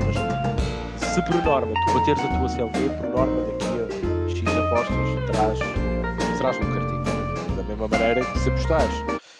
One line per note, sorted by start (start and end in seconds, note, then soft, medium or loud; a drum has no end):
0.00 0.17 C5 loud
0.00 mid tom medium
0.15 0.52 A1 medium
0.15 0.27 F3 medium
0.15 0.28 C4 medium
0.15 0.28 F4 medium
0.15 0.28 A4 medium
0.15 0.50 F5 medium
0.15 hi-hat pedal medium
0.15 mid tom medium
0.30 mid tom medium
0.43 0.98 A#3 medium
0.43 0.98 D4 medium
0.43 0.98 F4 medium
0.43 0.99 A4 medium
0.43 0.99 A#4 medium
0.43 mid tom medium
0.58 1.27 A#1 medium
0.58 0.81 D3 medium
0.58 0.82 F3 medium
0.58 0.82 A#3 soft
0.58 0.82 D4 medium
0.58 0.82 A4 medium
0.58 brush sweep soft
0.58 kick medium
0.58 crash medium
1.01 1.14 D3 medium
1.01 1.14 F3 medium
1.01 1.14 A#3 medium
1.01 1.14 D4 medium
1.01 1.14 A4 medium
1.01 1.31 F5 medium
1.01 snare medium
1.01 hi-hat pedal medium
1.30 1.46 G5 medium
1.30 snare soft
1.44 2.13 F2 medium
1.44 1.67 D3 medium
1.44 1.67 F3 medium
1.44 1.68 A#3 medium
1.44 1.68 D4 medium
1.44 1.68 A4 medium
1.44 1.54 A5 medium
1.44 brush sweep soft
1.44 kick soft
1.76 2.15 A#5 loud
1.87 2.00 D3 medium
1.87 2.00 F3 medium
1.87 2.00 A#3 medium
1.87 2.00 D4 medium
1.87 2.00 A4 medium
1.87 snare medium
1.87 hi-hat pedal medium
2.16 2.71 A#3 medium
2.16 2.71 C4 medium
2.16 2.71 D#4 medium
2.16 2.72 F#4 medium
2.16 2.72 A#4 medium
2.16 3.43 F#5 medium
2.16 snare soft
2.30 3.00 D#2 medium
2.30 2.54 D#3 medium
2.30 2.54 F#3 medium
2.30 2.54 C4 medium
2.30 2.54 D#4 medium
2.30 2.54 A#4 medium
2.30 brush sweep soft
2.30 kick soft
2.74 2.86 D#3 medium
2.74 2.86 F#3 medium
2.74 2.86 C4 medium
2.74 2.87 D#4 medium
2.74 2.87 A#4 medium
2.74 2.88 F5 medium
2.74 snare medium
2.74 hi-hat pedal medium
2.90 3.03 D#5 medium
3.02 3.57 A#3 medium
3.02 3.57 C4 medium
3.02 3.57 D#4 medium
3.02 3.57 F#4 medium
3.02 3.58 A#4 medium
3.02 3.17 D5 medium
3.17 3.86 A#1 medium
3.17 3.40 D#3 medium
3.17 3.40 F#3 medium
3.17 3.40 C4 medium
3.17 3.41 D#4 medium
3.17 3.41 A#4 medium
3.17 3.73 C5 medium
3.17 brush sweep medium
3.17 kick soft
3.60 3.73 D#3 medium
3.60 3.73 F#3 medium
3.60 3.73 C4 medium
3.60 3.73 D#4 medium
3.60 3.73 A#4 medium
3.60 snare medium
3.60 hi-hat pedal medium
3.75 3.89 A#4 medium
3.89 4.02 G4 medium
3.89 snare soft
4.03 4.72 F2 medium
4.03 4.26 F3 medium
4.03 4.27 C4 medium
4.03 4.27 D#4 medium
4.03 4.38 F4 medium
4.03 4.27 A4 medium
4.03 brush sweep soft
4.03 kick soft
4.46 4.58 F3 medium
4.46 4.59 C4 medium
4.46 4.59 D#4 medium
4.46 4.59 A4 medium
4.46 4.77 D#5 loud
4.46 snare medium
4.46 hi-hat pedal medium
4.75 4.90 D5 medium
4.75 snare soft
4.87 5.59 C2 medium
4.87 5.13 F3 medium
4.87 5.13 C4 medium
4.87 5.13 D#4 medium
4.87 5.13 A4 medium
4.87 5.19 C5 medium
4.87 brush sweep medium
4.87 kick soft
5.17 5.63 A4 medium
5.32 5.45 F3 medium
5.32 5.45 C4 medium
5.32 5.45 D#4 medium
5.32 5.46 A4 medium
5.32 snare medium
5.32 hi-hat pedal medium
5.61 6.16 G3 medium
5.61 6.17 A#3 medium
5.61 6.17 D4 medium
5.61 6.17 F4 medium
5.61 6.17 G4 medium
5.61 5.76 D5 loud
5.61 snare soft
5.74 6.45 A#1 loud
5.74 5.99 D3 soft
5.74 5.99 F3 soft
5.74 5.99 A#3 medium
5.74 6.00 D4 medium
5.74 5.99 G4 medium
5.74 6.03 C5 medium
5.74 brush sweep soft
5.74 kick soft
6.04 6.09 A#4 medium
6.18 6.32 D3 medium
6.18 6.32 F3 medium
6.18 6.32 A#3 medium
6.18 6.32 D4 medium
6.18 6.32 G4 medium
6.18 6.47 A#4 medium
6.18 snare medium
6.18 hi-hat pedal medium
6.47 7.03 G3 medium
6.47 7.03 A#3 medium
6.47 7.03 D4 medium
6.47 7.03 F4 medium
6.47 7.03 G4 medium
6.47 6.63 C5 medium
6.61 7.31 F1 medium
6.61 6.85 D3 medium
6.61 6.86 F3 medium
6.61 6.86 A#3 medium
6.61 6.86 D4 medium
6.61 6.86 G4 medium
6.61 7.05 D5 loud
6.61 brush sweep medium
6.61 kick soft
7.04 7.17 D3 medium
7.04 7.18 F3 medium
7.04 7.18 A#3 medium
7.04 7.18 D4 medium
7.04 7.18 G4 medium
7.04 7.40 D5 medium
7.04 snare medium
7.04 hi-hat pedal medium
7.35 snare soft
7.48 7.84 A#1 medium
7.48 7.72 A#3 soft
7.48 7.72 C4 soft
7.48 7.72 F4 soft
7.48 7.72 A#4 medium
7.48 brush sweep soft
7.48 kick soft
7.91 8.29 A#1 medium
7.91 8.04 A#3 medium
7.91 8.04 C4 medium
7.91 8.04 F4 medium
7.91 8.05 A#4 medium
7.91 8.21 F5 loud
7.91 snare medium
7.91 hi-hat pedal medium
8.21 8.36 D5 medium
8.21 snare soft
8.35 8.72 C2 medium
8.35 8.58 A#3 medium
8.35 8.58 C4 medium
8.35 8.59 F4 medium
8.35 8.59 A#4 medium
8.35 8.64 C5 loud
8.35 brush sweep medium
8.35 kick soft
8.65 9.09 A#4 medium
8.78 9.15 D2 medium
8.78 8.91 A#3 medium
8.78 8.91 C4 medium
8.78 8.91 F4 medium
8.78 8.91 A#4 medium
8.78 snare medium
8.78 hi-hat pedal medium
9.07 9.19 A#3 medium
9.07 9.19 C4 medium
9.07 9.19 D#4 medium
9.07 9.19 G4 medium
9.07 9.19 A#4 loud
9.07 9.19 D5 medium
9.07 snare soft